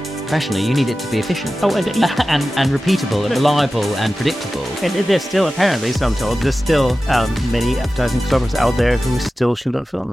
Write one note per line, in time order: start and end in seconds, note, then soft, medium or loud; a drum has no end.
0.00 0.25 G2 medium
0.00 0.25 D3 medium
0.00 2.14 D3 medium
0.00 0.26 G3 medium
0.00 0.26 B3 medium
0.00 2.14 B3 medium
0.00 0.26 G4 medium
0.00 4.97 G4 medium
0.00 4.97 D5 medium
0.00 riser medium
0.05 0.26 D4 medium
0.05 0.26 G4 medium
0.05 0.26 B4 medium
0.05 open hi-hat loud
0.05 shaker medium
0.17 shaker soft
0.27 1.43 G2 medium
0.27 1.43 D3 medium
0.27 1.44 G3 medium
0.27 1.44 B3 medium
0.27 0.61 D4 medium
0.27 0.61 G4 medium
0.27 1.44 G4 loud
0.27 0.61 B4 loud
0.27 snare medium
0.27 closed hi-hat medium
0.27 shaker soft
0.40 closed hi-hat soft
0.40 shaker soft
0.52 1.18 B4 medium
0.52 open hi-hat loud
0.52 shaker medium
0.64 0.82 D4 medium
0.64 0.82 G4 medium
0.64 0.82 B4 medium
0.64 closed hi-hat soft
0.64 shaker soft
0.76 snare medium
0.76 closed hi-hat medium
0.76 shaker soft
0.88 closed hi-hat soft
0.88 shaker soft
0.99 1.32 D4 loud
0.99 1.32 G4 medium
0.99 1.32 B4 loud
0.99 open hi-hat loud
0.99 shaker medium
1.11 closed hi-hat soft
1.11 shaker soft
1.23 snare medium
1.23 closed hi-hat medium
1.23 shaker soft
1.35 1.67 D4 medium
1.35 1.67 G4 medium
1.35 1.67 A4 medium
1.35 closed hi-hat soft
1.35 shaker soft
1.45 2.14 G2 medium
1.45 2.14 D3 medium
1.45 2.15 G3 medium
1.45 2.15 B3 medium
1.45 2.15 E4 loud
1.45 open hi-hat loud
1.45 shaker medium
1.58 1.68 B4 medium
1.58 closed hi-hat soft
1.58 shaker soft
1.70 1.91 D4 medium
1.70 1.91 G4 medium
1.70 1.91 B4 loud
1.70 2.17 B4 medium
1.70 snare medium
1.70 closed hi-hat medium
1.70 shaker soft
1.82 closed hi-hat soft
1.82 shaker soft
1.94 2.15 D4 medium
1.94 2.15 G4 medium
1.94 2.15 B4 medium
1.94 open hi-hat loud
1.94 shaker medium
2.06 closed hi-hat soft
2.06 shaker soft
2.16 3.09 D3 medium
2.16 4.98 E3 medium
2.16 3.10 G3 medium
2.16 2.50 C4 medium
2.16 4.98 C4 medium
2.16 3.10 C4 medium
2.16 2.50 D4 medium
2.16 2.50 E4 medium
2.16 3.11 E4 loud
2.16 2.50 G4 medium
2.16 2.50 D5 medium
2.16 kick loud
2.16 snare medium
2.16 closed hi-hat medium
2.16 shaker soft
2.29 closed hi-hat soft
2.29 shaker soft
2.41 snare medium
2.41 open hi-hat loud
2.41 shaker medium
2.53 2.71 C4 medium
2.53 2.71 D4 medium
2.53 2.71 E4 medium
2.53 2.71 G4 medium
2.53 2.71 D5 medium
2.53 closed hi-hat soft
2.53 shaker soft
2.65 kick loud
2.65 snare medium
2.65 closed hi-hat medium
2.65 shaker soft
2.77 closed hi-hat soft
2.77 shaker soft
2.88 3.10 C4 medium
2.88 3.10 D4 medium
2.88 3.10 E4 medium
2.88 3.10 G4 medium
2.88 3.10 D5 loud
2.88 snare medium
2.88 open hi-hat loud
2.88 shaker medium
3.00 closed hi-hat soft
3.00 shaker soft
3.11 4.04 D3 medium
3.11 4.04 G3 medium
3.11 3.45 C4 medium
3.11 4.05 C4 medium
3.11 3.45 D4 medium
3.11 3.45 E4 medium
3.11 4.05 E4 loud
3.11 3.45 G4 medium
3.11 3.45 D5 medium
3.11 kick loud
3.11 snare medium
3.11 closed hi-hat medium
3.11 shaker soft
3.24 closed hi-hat soft
3.36 snare medium
3.36 open hi-hat loud
3.36 shaker medium
3.47 3.65 C4 medium
3.47 3.65 D4 medium
3.47 3.65 E4 medium
3.47 3.65 G4 medium
3.47 3.65 D5 medium
3.47 closed hi-hat soft
3.47 shaker soft
3.59 kick loud
3.59 snare medium
3.59 closed hi-hat medium
3.59 shaker soft
3.71 closed hi-hat soft
3.71 shaker soft
3.83 4.04 C4 medium
3.83 4.04 D4 medium
3.83 4.04 E4 medium
3.83 4.04 G4 medium
3.83 4.04 D5 loud
3.83 snare medium
3.83 open hi-hat loud
3.83 shaker medium
3.95 shaker soft
4.05 4.51 D3 loud
4.05 4.52 G3 medium
4.05 4.39 C4 medium
4.05 4.52 C4 medium
4.05 4.39 D4 medium
4.05 4.39 E4 medium
4.05 4.52 E4 loud
4.05 4.39 G4 medium
4.05 4.39 D5 loud
4.05 kick loud
4.05 snare medium
4.05 closed hi-hat medium
4.05 shaker soft
4.18 snare medium
4.18 closed hi-hat soft
4.18 shaker soft
4.30 snare medium
4.30 open hi-hat loud
4.30 shaker medium
4.42 4.52 C4 medium
4.42 4.52 D4 medium
4.42 4.52 E4 medium
4.42 4.52 G4 medium
4.42 4.52 D5 medium
4.42 snare medium
4.42 closed hi-hat soft
4.42 shaker soft
4.52 4.98 D3 loud
4.52 4.99 G3 medium
4.52 4.86 C4 medium
4.52 4.99 C4 medium
4.52 4.86 D4 medium
4.52 4.86 E4 medium
4.52 5.00 E4 loud
4.52 4.86 G4 medium
4.52 4.86 D5 loud
4.52 kick loud
4.52 snare loud
4.52 closed hi-hat medium
4.52 shaker soft
4.65 snare medium
4.65 closed hi-hat soft
4.65 shaker soft
4.77 snare loud
4.77 open hi-hat loud
4.77 shaker medium
4.89 4.99 C4 medium
4.89 4.99 D4 medium
4.89 4.99 E4 medium
4.89 4.99 G4 medium
4.89 4.99 D5 medium
4.89 snare medium
4.89 closed hi-hat soft
4.89 shaker soft
5.00 5.22 D3 loud
5.00 5.22 G3 medium
5.00 5.23 C4 medium
5.00 5.23 E4 loud
5.23 5.46 D3 loud
5.23 5.46 G3 medium
5.23 5.46 C4 medium
5.23 5.47 E4 loud
5.47 5.69 D3 loud
5.47 5.70 G3 medium
5.47 5.70 C4 medium
5.47 5.70 E4 loud
5.60 snare medium
5.71 5.93 D3 loud
5.71 5.93 G3 loud
5.71 5.94 C4 loud
5.71 5.94 E4 loud
5.71 snare medium
5.84 snare medium
5.95 6.28 G1 loud
5.95 9.29 D3 medium
5.95 9.29 G3 medium
5.95 9.29 B3 medium
5.95 6.28 D4 medium
5.95 6.28 G4 medium
5.95 9.29 G4 medium
5.95 6.28 B4 loud
5.95 6.28 B5 loud
5.95 kick loud
5.95 closed hi-hat loud
5.95 crash loud
5.95 impact medium
5.95 shaker soft
6.07 closed hi-hat soft
6.07 shaker soft
6.19 open hi-hat loud
6.19 shaker medium
6.31 6.64 G1 medium
6.31 6.49 D4 medium
6.31 6.49 G4 medium
6.31 6.49 B4 medium
6.31 6.49 B5 medium
6.31 closed hi-hat soft
6.31 shaker soft
6.42 kick loud
6.42 snare loud
6.42 closed hi-hat loud
6.42 shaker soft
6.54 closed hi-hat soft
6.54 shaker soft
6.66 6.99 G1 medium
6.66 6.99 D4 loud
6.66 6.99 G4 loud
6.66 6.99 B4 loud
6.66 6.99 B5 loud
6.66 open hi-hat loud
6.66 shaker medium
6.78 closed hi-hat soft
6.78 shaker soft
6.90 kick loud
6.90 snare soft
6.90 closed hi-hat loud
6.90 shaker soft
7.02 7.35 G1 loud
7.02 7.34 D4 medium
7.02 7.34 G4 medium
7.02 7.34 A4 loud
7.02 7.34 A5 medium
7.02 closed hi-hat soft
7.13 open hi-hat loud
7.13 shaker medium
7.25 closed hi-hat soft
7.25 shaker soft
7.37 7.58 G1 loud
7.37 7.58 D4 medium
7.37 7.58 G4 medium
7.37 7.58 B4 loud
7.37 7.58 B5 loud
7.37 kick loud
7.37 snare loud
7.37 closed hi-hat medium
7.37 shaker soft
7.49 closed hi-hat soft
7.49 shaker soft
7.61 7.82 G1 loud
7.61 7.82 D4 medium
7.61 7.82 G4 medium
7.61 7.82 B4 medium
7.61 7.82 B5 medium
7.61 open hi-hat loud
7.61 shaker medium
7.73 shaker soft
7.84 8.17 G1 loud
7.84 8.17 D4 medium
7.84 8.17 G4 medium
7.84 8.17 B4 loud
7.84 8.17 B5 loud
7.84 kick loud
7.84 closed hi-hat medium
7.84 shaker soft
7.96 closed hi-hat soft
7.96 shaker soft
8.08 open hi-hat loud
8.08 shaker medium
8.20 8.53 G1 medium
8.20 8.38 D4 medium
8.20 8.38 G4 medium
8.20 8.38 B4 medium
8.20 8.38 B5 medium
8.20 closed hi-hat soft
8.20 shaker soft
8.31 kick loud
8.31 snare loud
8.31 closed hi-hat medium
8.31 shaker soft
8.43 closed hi-hat soft
8.43 shaker soft
8.55 8.88 G1 loud
8.55 8.88 D4 loud
8.55 8.88 G4 medium
8.55 8.88 B4 loud
8.55 8.88 B5 loud
8.55 open hi-hat loud
8.55 shaker medium
8.67 closed hi-hat soft
8.67 shaker soft
8.79 kick loud
8.79 closed hi-hat loud
8.79 shaker soft
8.91 9.24 G1 loud
8.91 9.23 D4 medium
8.91 9.23 G4 medium
8.91 9.23 A4 loud
8.91 9.23 A5 loud
8.91 closed hi-hat soft
9.02 open hi-hat loud
9.02 shaker medium
9.14 closed hi-hat soft
9.14 shaker soft